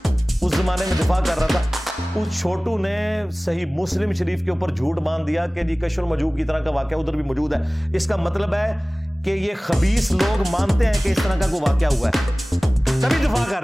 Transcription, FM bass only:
X:1
M:4/4
L:1/16
Q:"Swing 16ths" 1/4=124
K:Dblyd
V:1 name="FM bass" clef=bass
z2 E,,, D,, z3 E,, z3 E,,, z4 | F,,16 | F,,12- F,,2 B,,,2- | B,,,12- B,,,2 E,,2- |
E,,12- E,,2 z2 | F,, z F,,, E,, z3 F,, z C,, F,,, E,, z2 F,,, z | z2 F,,, E,, z3 F,, z F,,, C,2 z F,,, B,, z |]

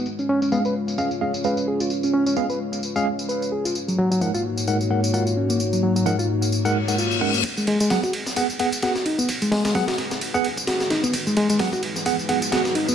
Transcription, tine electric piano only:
X:1
M:4/4
L:1/16
Q:"Swing 16ths" 1/4=130
K:G#dor
V:1 name="Tine electric piano"
z4 [G,CGe] z3 [G,CGe] z [G,CGe] z [G,CGe] z3 | z4 [G,CGe] z4 [G,CGe] z6 | z4 [G,DAf] z3 [G,DAf] z [G,DAf] z [G,DAf] z3 | z4 [G,DAf] z4 [G,DAf] z [G,DAf] z2 [G,DAf] z |
z4 [B,Gf] z3 [B,Gf] z [B,Gf] z [B,Gf] z3 | z4 [B,Gf] z4 [B,Gf] z6 | z4 [B,Gf] z3 [B,Gf] z [B,Gf] z [B,Gf] z3 |]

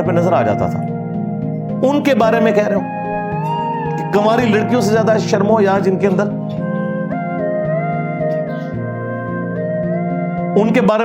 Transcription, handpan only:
X:1
M:4/4
L:1/8
Q:1/4=110
K:Fm
V:1 name="Handpan"
B,2 z B2 C c C | C2 z A2 z B B, | B,2 z B2 C c C | C2 z A2 z B B, |
B,2 z B2 z c C |]
V:2 name="Handpan" clef=bass
B,,2 F,2 A, E, A,2 | F,2 C2 E, B, E,2 | B,,2 F,2 A, E, A,2 | F,2 C2 E, B, E,2 |
B,,2 F,2 F, C F,2 |]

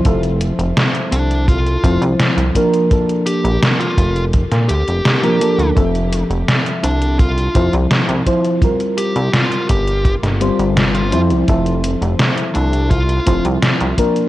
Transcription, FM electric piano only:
X:1
M:4/4
L:1/16
Q:1/4=84
K:F
V:1 name="FM electric piano"
[F,CAe]8- [F,CAe]2 [F,CEc]4 [F,B,DB]2 | [F,B,DA]8- [F,B,DA]2 z3 [F,B,DB] [F,B,DA]2 | [F,CAe]8- [F,CAe]2 [F,CEc]4 [F,CEc]2 | [G,CFB]8- [G,CFB]2 [G,CFc]4 [F,CEc]2 |
[F,CAe]8- [F,CAe]2 [F,CEc]4 [F,B,DB]2 |]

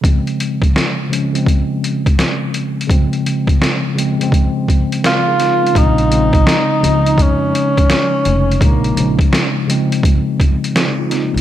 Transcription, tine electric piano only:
X:1
M:4/4
L:1/16
Q:"Swing 16ths" 1/4=84
K:Bbm
V:1 name="Tine electric piano"
z16 | z12 [FB] [EA] [CF] [A,D]- | [A,D] z12 z3 | z12 [EA] [CF] [B,E] [A,D] |]
V:2 name="Tine electric piano" clef=bass
[D,F,A,C]4 z2 [D,F,A,D] [D,F,A,C]4- [D,F,A,C] z4 | [D,F,A,C]4 z2 [D,F,A,C] [D,F,A,C]4- [D,F,A,C] z4 | [D,F,A,C] z [D,F,A,C]3 z [D,F,A,E]4- [D,F,A,E] z4 z | [D,F,A,E] z [D,F,A,D]3 z [D,F,A,C]4- [D,F,A,C] z4 z |]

